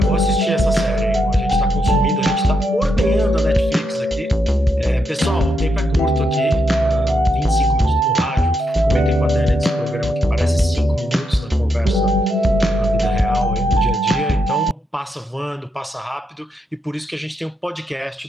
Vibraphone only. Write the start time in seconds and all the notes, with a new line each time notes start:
0.04 G5
0.41 E5
1.15 F#5
1.50 G5
1.88 A5
2.25 G5
2.60 D5
2.98 C#5
5.99 G5
6.36 E5
7.09 F#5
7.48 G5
7.85 A5
8.21 G5
8.60 E5
8.96 D5
11.94 G5
12.30 E5
13.03 F#5
13.41 G5
13.77 A5
14.13 G5
14.49 A5